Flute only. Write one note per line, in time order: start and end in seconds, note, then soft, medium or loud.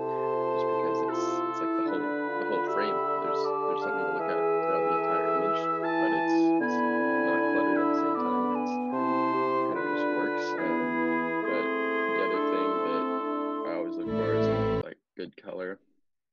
0.00 1.14 A5 soft
1.13 1.61 C6 soft
1.88 3.48 B5 soft
3.46 4.23 A5 soft
4.21 5.62 G#5 medium
5.84 6.61 G#5 soft
6.62 7.00 B5 medium
7.00 8.14 B5 medium
8.17 8.57 B5 medium
8.55 8.95 G#5 soft
8.94 9.46 A5 medium
9.76 10.54 B5 soft
10.58 11.43 B5 soft
11.44 13.68 C6 soft